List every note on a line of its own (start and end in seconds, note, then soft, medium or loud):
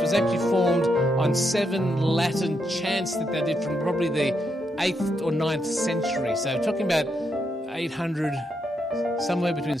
0.00 0.12 D5 loud
0.14 0.42 A#2 medium
0.14 0.42 C#5 loud
0.41 0.61 F3 soft
0.41 0.62 A#3 medium
0.41 0.62 F4 medium
0.41 0.66 A#4 medium
0.67 0.88 F3 soft
0.67 0.88 A#3 medium
0.67 0.89 F4 medium
0.67 0.82 C#5 medium
0.81 0.96 A#4 medium
0.95 1.23 C3 medium
0.95 2.33 C5 medium
1.24 1.44 F3 medium
1.24 1.44 A3 soft
1.24 1.44 F4 medium
1.52 1.72 F3 medium
1.52 1.72 A3 soft
1.52 1.72 F4 medium
1.78 2.05 C3 medium
2.07 2.26 E3 soft
2.07 2.27 G3 soft
2.07 2.27 G4 soft
2.33 2.53 E3 soft
2.33 2.53 G3 soft
2.33 2.54 G4 medium
2.60 2.74 F3 soft
2.60 2.76 C5 medium
2.74 2.88 F4 soft
2.86 3.02 A3 soft
2.86 3.13 F5 medium
3.00 3.14 F4 soft
3.13 3.28 A3 soft
3.13 3.26 E5 medium
3.28 3.41 F4 soft
3.28 3.41 C5 medium
3.41 3.54 F3 soft
3.41 3.64 D5 medium
3.55 3.68 A3 soft
3.67 3.82 F4 soft
3.67 3.80 C5 medium
3.81 3.95 A3 soft
3.81 3.94 A#4 medium
3.93 4.07 F4 soft
3.93 4.19 C5 medium
4.07 4.20 A3 soft
4.19 4.33 F#3 medium
4.19 5.50 D5 medium
4.33 4.47 A4 soft
4.46 4.60 C4 soft
4.61 4.73 A4 soft
4.73 4.86 D4 soft
4.86 4.99 C4 soft
5.00 5.12 G3 medium
5.11 5.25 A#4 soft
5.25 5.38 A#3 soft
5.38 5.51 A#4 soft
5.52 5.65 D4 soft
5.64 5.77 A#3 soft
5.77 5.90 A3 medium
5.77 6.00 C5 medium
5.90 6.03 A4 soft
6.03 6.17 C4 soft
6.03 6.16 F5 medium
6.16 6.29 A4 soft
6.16 6.29 D5 medium
6.27 6.42 F4 soft
6.27 6.43 E5 medium
6.43 6.56 C4 soft
6.54 6.68 A#3 medium
6.54 6.81 D5 medium
6.68 6.81 G4 soft
6.80 6.94 A#3 soft
6.80 6.96 C5 medium
6.94 7.07 G4 soft
7.07 7.21 D4 soft
7.07 7.30 D5 medium
7.20 7.33 A#3 soft
7.32 7.97 C4 soft
7.32 7.97 G4 soft
7.32 8.12 E5 medium
8.24 8.38 F5 medium
8.37 8.52 G5 medium
8.51 8.65 F5 medium
8.63 8.78 D5 medium
8.78 8.92 E5 medium
8.91 9.05 A#3 soft
8.91 9.05 D5 medium
9.05 9.19 A#4 soft
9.05 9.19 F5 medium
9.18 9.33 D4 soft
9.18 9.34 G5 medium
9.31 9.46 A#4 soft
9.45 9.59 F4 soft
9.45 9.69 F5 medium
9.59 9.72 D4 soft
9.70 9.73 E5 medium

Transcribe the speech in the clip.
was actually formed on seven Latin chants that they did from probably the 8th or 9th century. So, talking about 800, somewhere between